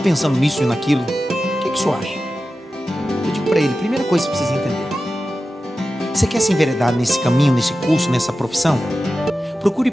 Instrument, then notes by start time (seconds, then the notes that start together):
steel-string acoustic guitar
Already playing: C3 G3
0.00 C4 E4 G4
0.20 C3 G3 C4 E4 G4
0.34 C3 G3 C4 E4 G4
0.55 C4 E4 G4 A4
0.70 G3 C4 E4 G4
0.93 C4 E4 G4
1.08 B4
1.29 C4 E4 G4 C5
1.43 C3 G3 C4 E4 G4
1.65 C3 G3 C4 E4 G4
1.79 C3 G3 C4 E4 G4
2.00 C4 E4 G4 C5
2.15 G3 C4 E4 G4
2.36 C4 E4 G4
2.73 C4 E4 G4
2.87 G2 D3 G3 B3 D4 G4
3.09 G2 D3 G3 B3 D4 G4
3.23 G2 D3 G3 B3 D4 G4
3.45 G3 B3 D4 G4 A4
3.60 G3 B3 D4 G4
3.82 G3 B3 D4 G4
3.96 B4
4.18 G3 B3 D4 G4 D5
4.32 G2 D3 G3 B3 D4 G4
4.54 G2 D3 G3 B3 D4 G4
4.69 G2 D3 G3 B3 D4 G4
4.91 G3 B3 D4 G4 D5
5.05 G3 B3 D4 G4
5.27 G3 B3 D4 G4
5.63 G3 B3 D4 G4
5.77 C3 G3 C4 E4 G4
6.00 C3 G3 C4 E4 G4
6.13 C3 G3 C4 E4 G4
6.36 C4 E4 G4 A4
6.50 G3 C4 E4 G4
6.72 C4 E4 G4
6.88 B4
7.08 C4 E4 G4 C5
7.23 F3 C4 F4 A4
7.45 F3 C4 F4 A4
7.59 F3 C4 F4 A4
7.80 C4 F4 A4 C5
7.95 F3 C4 F4 A4
8.16 C4 F4 A4
8.53 C4 F4 A4
8.68 G2 D3 G3 B3 D4 G4
8.90 G2 D3 G3 B3 D4 G4
9.04 G2 D3 G3 B3 D4 G4
9.26 D4 G4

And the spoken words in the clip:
pensando nisso e naquilo. O que, que o senhor acha? Eu digo para ele, primeira coisa que você precisa entender. Você quer se enveredar nesse caminho, nesse curso, nessa profissão? Procure